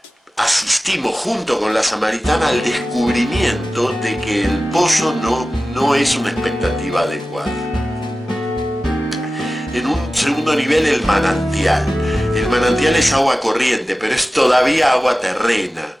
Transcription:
0.04 closed hi-hat
0.59 closed hi-hat
1.14 closed hi-hat
1.70 closed hi-hat
2.24 D3 A3 B3 F#4, kick, cross-stick, snare
2.52 A3 B3 F#4, snare
2.79 snare
3.07 A3 B3 F#4, kick, cross-stick, snare
3.34 A2, kick, snare
3.62 snare
3.89 A3 B3 F#4, cross-stick, snare
4.17 kick, snare
4.43 D#3 A#3 C4 G4, kick, snare
4.71 snare
4.98 A#3 C4 G4, cross-stick, snare
5.26 kick, snare
5.53 A#2, kick, snare
5.80 A#3 C4 G4, cross-stick, snare
6.09 snare
6.36 A3 B3 F#4, kick, snare
6.63 D3, kick, cross-stick, snare
6.91 snare
7.18 snare
7.45 A3 B3 F#4, kick, cross-stick, snare
7.73 A2, kick, snare
8.01 snare
8.28 A3 B3 F#4, cross-stick, snare
8.56 kick, snare
8.84 D#3 A#3 C4 G4, kick, snare
9.12 snare
9.39 A#3 C4 G4, cross-stick, snare
9.67 kick, snare
9.94 A#2, kick, snare
10.21 A#3 C4 G4, cross-stick, snare
10.49 snare
10.76 kick, snare
11.04 D2 D3 F#3 B3 E4, kick, cross-stick, snare
11.31 snare
11.59 G4, snare
11.87 F#3 B3 E4 A4, kick, cross-stick, snare
12.14 A1 A2, kick, snare
12.18 A4
12.41 A1, snare
12.46 F#4
12.69 F#3 B3 E4, cross-stick, snare
12.97 kick, snare

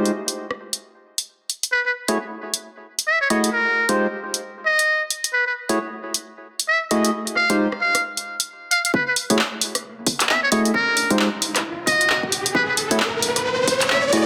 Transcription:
Already playing: G#3 D#4 F4 G4 C5
0.05 closed hi-hat
0.28 closed hi-hat
0.51 cross-stick
0.73 closed hi-hat
1.18 closed hi-hat
1.50 closed hi-hat
1.63 closed hi-hat
1.72 B4
1.85 B4
2.08 A3 E4 F#4 G#4 C#5, closed hi-hat
2.54 closed hi-hat
2.99 closed hi-hat
3.07 E5
3.21 C#5
3.30 A3 E4 F#4 G#4 C#5 D#5, closed hi-hat
3.44 closed hi-hat
3.53 A#4
3.89 G#3 D#4 F4 G4 C5, closed hi-hat
4.34 closed hi-hat
4.66 D#5
4.79 closed hi-hat
5.10 closed hi-hat
5.24 closed hi-hat
5.33 B4
5.47 B4
5.69 A3 E4 F#4 G#4 C#5, closed hi-hat
6.14 closed hi-hat
6.60 closed hi-hat
6.68 E5
6.91 A3 E4 F#4 G#4 D#5, closed hi-hat
7.05 closed hi-hat
7.27 closed hi-hat
7.36 F5, cross-stick
7.50 G#3 D#4 F4 G4 C5, closed hi-hat
7.72 cross-stick
7.81 F5
7.95 cross-stick, closed hi-hat
8.17 closed hi-hat
8.40 closed hi-hat
8.71 F5, closed hi-hat
8.85 F5, closed hi-hat
8.94 B4, kick, riser
9.08 B4
9.16 open hi-hat
9.30 A3 E4 F#4 G#4 C#5, kick, closed hi-hat
9.39 clap
9.61 open hi-hat
9.75 cross-stick, closed hi-hat
10.07 kick, open hi-hat
10.20 clap, closed hi-hat
10.29 E5, clap
10.43 C#5
10.52 A3 E4 F#4 G#4 C#5 D#5, open hi-hat
10.65 closed hi-hat
10.74 A#4, kick
10.97 open hi-hat
11.10 G#3 D#4 F4 G4 C5, kick, closed hi-hat
11.19 clap
11.42 open hi-hat
11.56 cross-stick, clap, closed hi-hat
11.87 D#5, kick, open hi-hat
12.01 closed hi-hat
12.10 clap
12.23 kick
12.32 open hi-hat
12.46 closed hi-hat
12.55 B4, kick
12.69 B4
12.77 open hi-hat
12.91 A3 E4 F#4 G#4 C#5, kick, closed hi-hat
13.00 clap
13.22 open hi-hat
13.36 cross-stick, closed hi-hat
13.68 kick, open hi-hat
13.81 clap, closed hi-hat
13.90 E5, clap
14.13 A3 E4 F#4 G#4 D#5, open hi-hat

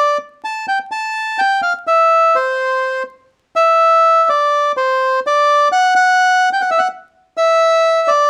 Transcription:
Already playing: D5
0.44 A5
0.68 G5
0.91 A5
1.38 G5
1.62 F5
1.87 E5
2.36 C5
3.56 E5
4.29 D5
4.77 C5
5.27 D5
5.72 F#5
5.96 F#5
6.53 G5
6.61 F#5
6.71 E5
6.79 F#5
7.37 E5
8.08 D5

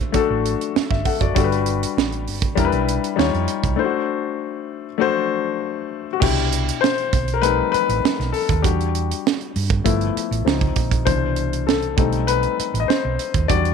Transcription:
Already playing: A3 D4 F#4 C5
0.12 A3 D4 F#4 A4, muted fingered electric bass stroke, kick, closed hi-hat
0.30 A1
0.45 closed hi-hat
0.61 closed hi-hat
0.76 muted fingered electric bass stroke, snare
0.91 G1 E5, kick, snare
1.05 A4 F#5, kick, open hi-hat
1.21 F#1 F#4 D5, kick, closed hi-hat
1.35 G1 G3 D4 F#4 A4, kick, closed hi-hat
1.44 B4
1.52 closed hi-hat
1.66 closed hi-hat
1.83 closed hi-hat
1.97 A1, snare
2.12 closed hi-hat
2.27 G1, open hi-hat
2.42 kick, closed hi-hat
2.55 E1 G3 D4 E4 A#4, kick, closed hi-hat
2.65 B4
2.72 B1, closed hi-hat
2.88 closed hi-hat
3.04 closed hi-hat
3.16 D#2 G3 D#4 F4 C#5, snare
3.34 F2, closed hi-hat
3.48 closed hi-hat
3.63 C2, kick, closed hi-hat
3.76 A3 D4 E4 C5
3.84 F#4
4.98 A3 D4 F#4 C5
6.13 F#4
6.20 C2 B2 D4 E4 G4, kick, crash
6.52 closed hi-hat
6.68 closed hi-hat
6.81 C5, snare
6.98 closed hi-hat
7.13 B1, kick, closed hi-hat
7.28 closed hi-hat
7.34 A#4
7.42 G3 A3 C4 D#4 B4, closed hi-hat
7.72 B4, muted fingered electric bass stroke, closed hi-hat
7.89 A1, closed hi-hat
8.04 muted fingered electric bass stroke, snare
8.20 B1, snare, closed hi-hat
8.33 A4, open hi-hat
8.49 D#2, kick, closed hi-hat
8.62 E2 G3 D4 F#4 G4, kick, closed hi-hat
8.80 closed hi-hat
8.95 closed hi-hat
9.11 closed hi-hat
9.27 snare
9.41 closed hi-hat
9.56 G2, open hi-hat
9.70 kick
9.84 G1 F3 A3 B3 E4, kick, closed hi-hat
10.01 closed hi-hat
10.16 muted fingered electric bass stroke, closed hi-hat
10.31 A1, closed hi-hat
10.45 C#2 F3 C4 D#4, snare
10.61 kick, closed hi-hat
10.76 A#1, kick, closed hi-hat
10.91 kick, closed hi-hat
11.05 C2 B2 E3 D4 C5, kick, closed hi-hat
11.36 closed hi-hat
11.53 closed hi-hat
11.67 A4, snare
11.82 closed hi-hat
11.97 B1 G3 A3 C4 D#4, kick, closed hi-hat
12.12 closed hi-hat
12.27 B4, closed hi-hat
12.43 closed hi-hat
12.59 muted fingered electric bass stroke, closed hi-hat
12.74 A1, closed hi-hat
12.80 D#5
12.88 C5, muted fingered electric bass stroke, snare
13.05 B1
13.19 closed hi-hat
13.34 D#2, kick, closed hi-hat
13.48 E2 G3 D4 F#4 D5, kick, closed hi-hat
13.65 closed hi-hat

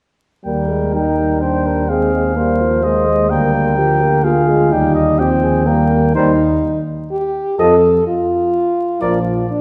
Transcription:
0.45 D#2 G3 A#3 A#4 G5
0.69 G#3
0.94 G3 D#4 G5
1.18 G3
1.41 D4 C5 G5
1.67 A#4
1.89 G#3 C4 G#4 F5
2.14 G#3
2.36 G3 A#3 C5
2.61 F3
2.83 G#3 A#3 D#5
3.07 G#3
3.30 D2 G3 A#3 A#4 G5
3.54 A#4
3.77 F3 G4
4.01 A#3
4.24 A#3 F4 G#4 F5
4.49 G#3
4.72 D#2 G3 D#4 G4 G5
4.95 D#5
5.19 F3 C4 G4 G5
5.43 G#4
5.66 G3 A#3 A#4 G5
6.15 D#2 G3 D#4 A#4 C5
7.11 G4
7.58 F2 F3 A4 D#5
8.07 F4
9.01 A#1 F3 A#4 D5
9.50 D4

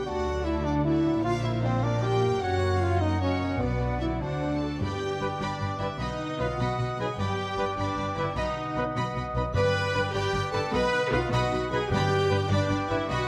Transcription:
Already playing: D3 A3 D4
0.00 D5 F#5
0.05 D2 D3 A3 F#4 D5 A5
0.26 F#3 D4 A4 F#5
0.44 A3 E4 F#4 D5 E5
0.64 F#3 D4 A4 D5 F#5
0.84 A3 E4 F#4 D5 E5
1.04 A#2 F#3 D4 A4 F#5
1.09 A#3
1.14 D4
1.18 D5
1.22 A#1 A#2 F3 D4 F4 C5 D5 F5
1.42 A#3 E4 F4 A#4 E5 F5
1.62 F3 C4 D4 F4 C5 D5
1.81 A#3 D4 F4 A#4 D5 F5
1.85 G5
2.02 F3 D4 F4 G4 D5 G5
2.21 F#2 A#3 F4 A#4 F5
2.28 A#3
2.33 F#4
2.37 F#1 F#4 C#5 F#5
2.42 F#2 C#4 F#4 C#5
2.61 A#3 C#4 A#4 F#5
2.80 C#4 F4 F#4 C#5 F5
2.99 A#3 C#4 D#4 A#4 D#5 F#5
3.20 C#4 F#4 C#5
3.40 B2 A#3 C#4 A#4 F#5
3.46 B3
3.51 F#4
3.55 B3 D5
3.60 B1 B2 B3 F#4 B4 D5
3.80 D4 B4 F#5
4.00 D3 B3 E4 F#4 D5 E5
4.07 C4
4.11 F#4
4.16 D4 D5
4.20 D2 D3 D4 F#4 C5 D5 F#5 A5
4.42 C4 D4 A4 C5
4.59 D4 F#4 A4 C5 D5 A5
4.80 G1 G2 G4 B4 D5 G5 B5
4.90 B3
5.10 D5
5.20 G1 G2 G3 D4 B4 D5 B5
5.29 G5
5.39 G1 G2 D4 D5 B5 D6
5.49 B4
5.59 G1 G2 G4 D5 B5
5.69 B3
5.78 G1 G2 D3 G3 D4 E4 B4 D5 E5 B5
5.88 B3
5.97 B1 B2 D#4 D#5 F#5 B5
6.09 B3
6.19 F#4
6.28 B4
6.38 B1 B2 F#3 D#4 F4 F#4 B4 D#5 F5 B5
6.48 F#5
6.58 B1 B2 F#4 D#5 F#5 B5
6.69 B4
6.78 B1 B2 F#4 D#5 B5
6.88 B3
6.98 B1 B2 F#3 D#4 G#4 B4 D#5 G#5 B5
7.08 B3
7.17 G1 G2 G4 B4 D5 G5 B5
7.28 B3
7.38 G4
7.47 B4
7.57 G1 G2 G3 D4 G4 B4 D5 B5
7.67 G5
7.76 G1 G2 D4 D5 B5
7.86 B4
7.96 G1 G2 G4 D5 B5
8.06 B3
8.15 G1 G2 D3 G3 D4 E4 B4 D5 E5 B5
8.25 B3
8.35 B1 B2 D#4 D#5 F#5 B5
8.45 B3
8.55 F#4
8.65 B4
8.74 B1 B2 F#3 D#4 F#4 B4 D#5 B5
8.85 F#5
8.94 B1 B2 D#5 B5
9.05 B4
9.14 B1 B2 F#4 D#5 B5
9.24 B3
9.33 B1 B2 F#3 D#4 B4 D#5 B5
9.44 B3
9.53 G1 G2 B4 D5 G5 B5
9.63 B3
9.92 G1 G2 G3 D4 G4 B4 D5 B5
10.03 G5
10.13 G1 G2 G4 B4 D5 G5 B5
10.22 B4
10.33 G1 G2 G4 D5 B5
10.43 B3
10.52 G1 G2 D3 G3 D4 A4 B4 D5 A5 B5
10.63 B3
10.71 B1 B2 B4 D#5 F#5 B5
10.82 B3
10.92 D#4
11.11 B1 B2 F#3 D#4 F4 B4 D#5 F5 B5
11.21 D#5
11.31 B1 B2 F#4 B4 D#5 F#5 B5
11.40 B4
11.51 B1 B2 D#4 D#5 B5
11.60 B3
11.70 B1 B2 F#3 D#4 G#4 B4 D#5 G#5 B5
11.80 B3
11.90 G1 G2 G4 B4 D5 G5 B5
12.00 B3
12.10 D4
12.29 G1 G2 G3 D4 B4 D5 B5
12.40 D5
12.49 G1 G2 D4 B4 D5 G5 B5
12.60 B4
12.69 G1 G2 D4 D5 B5
12.79 B3
12.88 G1 G2 D3 G3 D4 E4 B4 D5 E5 B5
12.99 B3
13.09 B1 B2 F#4 B4 D#5 F#5 B5
13.20 B3

